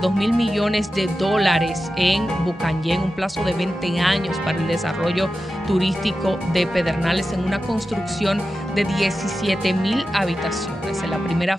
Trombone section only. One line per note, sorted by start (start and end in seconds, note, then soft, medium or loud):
3.53 4.09 G2 medium
3.53 4.09 C3 medium
3.53 3.66 D#3 medium
3.67 3.81 F3 medium
3.82 4.01 G3 medium
4.04 4.26 G3 medium
4.04 4.27 A#3 loud
4.28 4.70 G3 loud
4.28 4.56 C4 loud
4.57 4.88 D#3 medium
4.57 5.14 G#3 medium
4.57 4.86 C4 loud
4.89 5.45 D#3 medium
4.89 5.17 A#3 loud
5.19 5.33 G#3 loud
5.35 5.49 G#2 medium
5.35 5.49 A#2 medium
5.35 5.49 F3 loud
5.50 5.92 G#2 medium
5.50 5.92 A#2 medium
5.50 5.78 D#3 loud
5.97 6.09 A#2 medium
5.97 6.09 C3 medium
5.97 6.04 G3 loud
6.11 6.67 A#2 medium
6.11 6.67 C3 medium
6.11 6.44 G3 loud
6.47 6.57 G#3 medium
6.58 7.14 G3 medium
6.58 7.03 A#3 loud
7.04 7.17 C4 loud
7.19 7.75 B2 medium
7.19 7.33 F3 medium
7.19 7.33 G#3 loud
7.34 7.90 F3 medium
7.34 7.90 G#3 medium
7.34 7.90 B3 medium
8.39 8.96 G2 medium
8.39 8.96 C3 medium
8.39 8.53 D#3 medium
8.53 8.69 F3 medium
8.69 8.88 G3 loud
8.90 9.14 G3 medium
8.90 9.13 A#3 loud
9.15 9.58 G3 loud
9.15 9.43 C4 loud
9.45 9.76 D#3 medium
9.45 10.03 G#3 medium
9.45 9.73 C4 loud
9.76 10.34 D#3 medium
9.76 10.04 A#3 loud
10.05 10.20 G#3 loud
10.21 10.36 G#2 medium
10.21 10.36 A#2 medium
10.21 10.37 F3 loud
10.36 10.80 G#2 medium
10.36 10.79 A#2 medium
10.36 10.65 D#3 loud
10.82 10.97 A#2 medium
10.82 10.97 C3 medium
10.82 10.96 G3 loud
10.97 11.43 A#2 medium
10.97 11.43 C3 medium
10.97 11.30 G3 loud
11.32 11.37 G#3 medium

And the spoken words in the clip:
2 mil millones de dólares en Bucanyé en un plazo de 20 años para el desarrollo turístico de Pedernales en una construcción de 17 mil habitaciones. En la primera